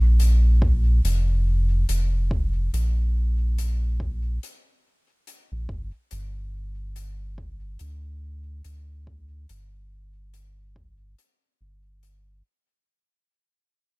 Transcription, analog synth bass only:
0.00 1.01 A#1 medium
1.04 1.85 F1 medium
1.89 2.70 F1 medium
2.73 4.39 A#1 medium
5.52 5.67 A#1 medium
5.69 5.91 G1 medium
6.12 7.77 G1 medium
7.80 8.62 D2 medium
8.65 9.46 D2 medium
9.49 11.15 G1 medium
11.61 12.42 G1 medium

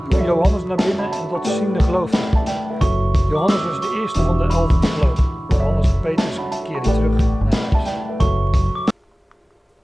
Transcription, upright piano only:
0.00 0.13 E3 medium
0.00 0.14 D4 medium
0.00 0.11 F#4 medium
0.00 0.14 G4 medium
0.00 0.10 E5 medium
0.10 1.43 F#3 medium
0.10 1.43 F#4 medium
0.10 1.44 A4 medium
0.10 1.44 C#5 medium
0.14 0.21 D5 medium
0.21 0.77 E5 medium
0.78 0.99 E5 medium
0.78 0.98 A5 medium
0.99 1.12 F#5 medium
0.99 1.11 B5 medium
1.12 1.32 E5 medium
1.12 1.32 A5 medium
1.35 1.67 F#5 medium
1.35 1.66 C#6 medium
1.45 2.78 A2 medium
1.45 2.78 A3 medium
1.45 2.79 G4 medium
1.45 2.13 B4 medium
1.45 2.13 D5 medium
2.13 2.34 F#5 medium
2.13 2.33 B5 medium
2.35 2.47 E5 medium
2.35 2.47 A5 medium
2.47 2.67 D5 medium
2.47 2.67 G5 medium
2.70 3.01 B4 medium
2.70 2.83 E5 medium
2.81 4.13 F#3 medium
2.81 4.13 F#4 medium
2.81 4.14 A4 medium
2.81 4.15 C#5 medium
2.81 4.15 E5 medium
4.15 5.48 E3 medium
4.15 5.48 D4 medium
4.15 5.49 F#4 medium
4.15 5.49 G4 medium
4.19 5.50 E5 medium
5.49 6.82 F#3 medium
5.49 6.83 F#4 medium
5.49 6.83 A4 medium
5.49 6.84 C#5 medium
5.53 5.60 D5 medium
5.60 6.16 E5 medium
6.18 6.38 E5 medium
6.18 6.38 A5 medium
6.38 6.51 F#5 medium
6.38 6.51 B5 medium
6.51 6.72 E5 medium
6.51 6.72 A5 medium
6.75 7.06 F#5 medium
6.75 7.06 C#6 medium
6.84 8.17 A2 medium
6.84 8.18 A3 medium
6.84 8.18 G4 medium
6.84 7.53 B4 medium
6.84 7.53 D5 medium
7.53 7.73 F#5 medium
7.53 7.73 B5 medium
7.75 7.87 E5 medium
7.75 7.86 A5 medium
7.86 8.07 D5 medium
7.86 8.06 G5 medium
8.09 8.41 B4 medium
8.09 8.22 E5 medium
8.19 8.90 F#3 medium
8.19 8.90 F#4 medium
8.19 8.90 A4 medium
8.19 8.90 C#5 medium
8.19 8.90 E5 medium

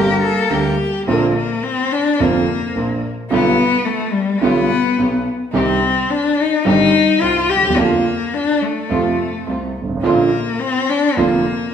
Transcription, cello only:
0.00 0.21 G4 medium
0.22 0.53 A4 medium
0.51 1.07 G4 medium
1.07 1.34 A#3 medium
1.36 1.65 A#3 medium
1.63 1.94 C4 medium
1.93 2.22 D4 medium
2.20 3.03 A#3 medium
3.31 3.86 B3 loud
3.85 4.14 A3 medium
4.12 4.42 G3 medium
4.40 5.25 B3 medium
5.55 6.12 C4 medium
6.11 6.42 D4 medium
6.40 6.66 D#4 medium
6.67 7.23 D#4 loud
7.21 7.51 F4 loud
7.50 7.79 G4 loud
7.78 8.36 A#3 medium
8.34 8.63 D4 medium
8.62 9.76 A3 medium
10.04 10.61 A#3 medium
10.60 10.91 C4 medium
10.89 11.18 D4 medium
11.17 11.73 A#3 medium

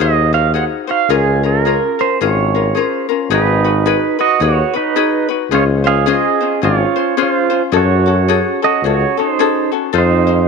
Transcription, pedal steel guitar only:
0.01 0.34 D#5 medium
0.34 0.54 F5 medium
0.55 0.64 F#5 medium
0.91 1.10 F5 medium
1.13 1.46 G#4 medium
1.46 2.01 A#4 medium
2.01 2.21 C5 medium
2.22 2.79 C#5 medium
2.79 3.06 C5 medium
3.34 4.17 D#4 medium
3.34 4.24 B4 medium
4.21 4.41 F#4 medium
4.21 4.43 D#5 loud
4.43 4.74 F#4 medium
4.43 4.73 C#5 medium
4.76 5.27 D#4 medium
4.76 5.27 B4 medium
5.54 5.63 F4 medium
5.54 5.63 C#5 medium
5.87 6.07 G#4 medium
5.87 6.06 F5 medium
6.10 6.60 G#4 medium
6.10 6.65 D#5 medium
6.64 7.15 F4 medium
6.64 7.20 C#5 medium
7.22 7.62 F4 medium
7.22 7.61 C5 medium
7.77 8.60 F#4 medium
7.77 8.66 C#5 medium
8.64 8.84 F#4 medium
8.64 8.85 D#5 medium
8.87 9.16 F#4 medium
8.87 9.19 C#5 medium
9.20 9.70 D#4 medium
9.20 9.70 C5 medium
9.98 10.47 D#4 medium
9.98 10.47 C5 medium

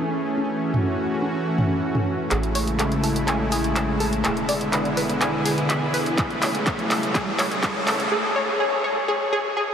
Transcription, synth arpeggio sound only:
2.31 2.37 G#4 medium
2.55 2.61 C#5 medium
2.79 2.85 A4 medium
3.04 3.12 A4 medium
3.28 3.36 G#5 medium
3.52 3.57 G#4 medium
3.76 3.82 A5 medium
4.00 4.06 A4 medium
4.24 4.30 G#4 medium
4.49 4.54 D5 medium
4.73 4.78 B4 medium
4.97 5.05 B4 medium
5.21 5.30 G#5 medium
5.45 5.51 G#4 medium
5.70 5.75 B5 medium
5.94 5.99 B4 medium
6.18 6.24 G#4 medium
6.42 6.48 C#5 medium
6.66 6.72 A4 medium
6.91 6.99 A4 medium
7.15 7.20 G#4 medium
7.39 7.45 C#5 medium
7.63 7.69 A4 medium
7.87 7.96 A4 medium
8.12 8.17 G#4 medium
8.36 8.41 C#5 medium
8.60 8.66 G#4 medium
8.84 8.90 C#5 medium
9.08 9.14 G#4 medium
9.33 9.38 G#4 medium
9.57 9.62 G#4 medium

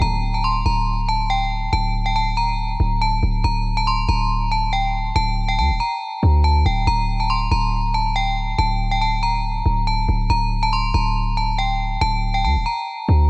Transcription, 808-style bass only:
0.01 0.63 D1 loud
0.66 1.69 D1 loud
1.73 2.76 D1 loud
2.80 3.21 D1 loud
3.23 3.43 D1 loud
3.44 4.06 D1 loud
4.09 5.12 D1 loud
5.16 5.60 D1 loud
5.59 5.71 D2 loud
5.70 5.80 D1 loud
6.23 6.64 D2 loud
6.66 6.86 D1 loud
6.87 7.49 D1 loud
7.51 8.55 D1 loud
8.59 9.62 D1 loud
9.66 10.07 D1 loud
10.09 10.29 D1 loud
10.30 10.92 D1 loud
10.94 11.97 D1 loud
12.01 12.46 D1 loud
12.44 12.57 D2 loud
12.56 12.65 D1 loud
13.09 13.30 D2 loud

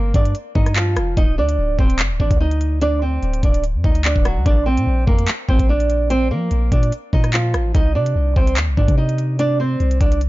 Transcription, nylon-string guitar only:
0.00 0.12 A#3 medium
0.00 0.12 A#4 medium
0.15 0.34 D4 medium
0.15 0.34 D5 medium
0.55 0.75 D#4 medium
0.55 0.75 D#5 medium
0.76 1.15 F3 medium
0.76 1.15 F4 medium
1.17 1.36 D#4 loud
1.17 1.37 D#5 medium
1.38 1.76 D4 medium
1.38 1.77 D5 medium
1.79 1.98 C4 medium
1.79 1.99 C5 medium
2.20 2.39 D4 medium
2.20 2.40 D5 medium
2.40 2.79 D#4 medium
2.40 2.79 D#5 medium
2.82 3.01 D4 loud
2.82 3.01 D5 medium
3.02 3.41 C4 medium
3.02 3.41 C5 medium
3.44 3.63 D4 medium
3.44 3.63 D5 medium
3.84 4.04 D#4 medium
3.84 4.04 D#5 medium
4.05 4.24 D4 medium
4.05 4.25 D5 medium
4.26 4.45 F#3 medium
4.26 4.45 F#4 medium
4.46 4.65 D4 loud
4.46 4.66 D5 medium
4.66 5.05 C4 medium
4.66 5.05 C5 medium
5.07 5.27 A#3 medium
5.07 5.27 A#4 medium
5.49 5.68 C4 medium
5.49 5.68 C5 medium
5.69 6.08 D4 medium
5.69 6.08 D5 medium
6.10 6.30 C4 loud
6.10 6.30 C5 medium
6.31 6.70 A#3 medium
6.31 6.70 A#4 medium
6.72 6.91 D4 medium
6.72 6.92 D5 medium
7.13 7.32 D#4 medium
7.13 7.33 D#5 medium
7.34 7.73 F3 medium
7.34 7.72 F4 medium
7.75 7.94 D#4 loud
7.75 7.94 D#5 medium
7.95 8.34 D4 medium
7.95 8.34 D5 medium
8.36 8.56 C4 medium
8.36 8.56 C5 medium
8.78 8.97 D4 medium
8.78 8.97 D5 medium
8.98 9.36 D#4 medium
8.98 9.37 D#5 medium
9.39 9.58 D4 loud
9.39 9.59 D5 medium
9.60 9.98 C4 medium
9.60 9.99 C5 medium
10.01 10.20 D4 medium
10.01 10.20 D5 medium

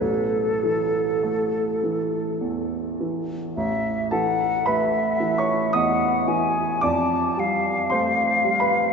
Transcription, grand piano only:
0.01 3.53 A1 soft
0.63 1.59 E3 soft
1.23 2.17 A3 soft
1.83 2.76 E3 soft
2.41 3.35 E2 soft
3.00 3.58 E3 soft
3.57 6.79 A1 medium
4.11 4.99 E3 soft
4.11 4.63 A4 medium
4.11 4.66 A5 medium
4.66 5.53 A3 soft
4.66 5.35 B4 medium
4.66 5.38 B5 medium
5.20 6.06 E3 soft
5.38 5.72 C#5 medium
5.38 5.74 C#6 medium
5.73 6.61 E2 soft
5.73 6.79 D#5 medium
5.73 6.82 D#6 medium
6.28 6.83 E3 soft
6.81 8.92 F2 medium
6.81 7.87 D5 medium
6.81 7.90 D6 medium
7.37 8.22 G3 soft
7.90 8.74 A3 soft
7.90 8.56 C5 medium
7.90 8.60 C6 medium
8.44 8.92 G3 soft
8.60 8.92 B4 soft
8.60 8.92 B5 medium

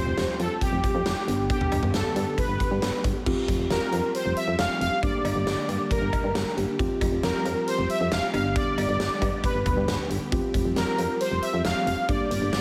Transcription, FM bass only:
0.07 0.14 F1 loud
0.17 0.25 F1 loud
0.40 0.48 F2 loud
0.73 0.81 F1 loud
0.95 1.03 F2 loud
1.06 1.14 F1 loud
1.28 1.52 G1 loud
1.72 1.80 G1 loud
1.83 1.91 G1 loud
1.94 2.02 G1 loud
2.16 2.24 G2 loud
2.49 2.57 G1 medium
2.71 2.79 G2 loud
2.82 2.90 G1 loud
3.04 3.12 G1 loud
3.26 3.34 F1 loud
3.48 3.56 F1 loud
3.59 3.67 F1 loud
3.71 3.79 F1 loud
3.93 4.01 F2 loud
4.26 4.34 F1 loud
4.48 4.56 F2 loud
4.59 4.67 F1 medium
4.81 4.89 F1 loud
5.03 5.11 G1 loud
5.25 5.33 G1 loud
5.36 5.44 G1 loud
5.47 5.55 G1 loud
5.69 5.77 G2 loud
6.02 6.10 G1 loud
6.24 6.32 G2 loud
6.35 6.43 G1 loud
6.57 6.65 G1 loud
6.79 6.87 F1 loud
7.01 7.09 F1 loud
7.12 7.20 F1 medium
7.23 7.31 F1 loud
7.45 7.53 F2 loud
7.78 7.86 F1 loud
8.01 8.09 F2 loud
8.12 8.20 F1 loud
8.34 8.58 G1 loud
8.78 8.86 G1 loud
8.89 8.97 G1 loud
9.00 9.08 G1 loud
9.22 9.30 G2 loud
9.55 9.63 G1 medium
9.77 9.85 G2 loud
9.88 9.96 G1 loud
10.10 10.18 G1 loud
10.32 10.40 F1 loud
10.54 10.62 F1 loud
10.65 10.73 F1 loud
10.76 10.84 F1 loud
10.98 11.06 F2 loud
11.31 11.39 F1 medium
11.54 11.62 F2 loud
11.65 11.73 F1 loud
11.87 11.95 F1 loud
12.09 12.17 G1 loud
12.31 12.39 G1 loud
12.42 12.50 G1 loud
12.53 12.61 G1 loud

